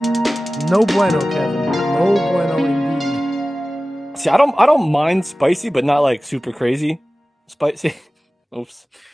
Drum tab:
HH |x--x--x--x--x-x-x-x-x-x-x--x--x--x--------------|------------------------------------------------|------------------------------------------------|------------------------------------------------|
CP |------x-----------------x-----------------------|------------------------------------------------|------------------------------------------------|------------------------------------------------|
SD |------o-----------------o-----------------------|------------------------------------------------|------------------------------------------------|------------------------------------------------|

HH |------------------------------------------------|
CP |------------------------------------------------|
SD |------------------------------------------------|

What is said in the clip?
No bueno, Kevin. No bueno indeed. See, I don't, I don't mind spicy, but not like super crazy spicy. Oops.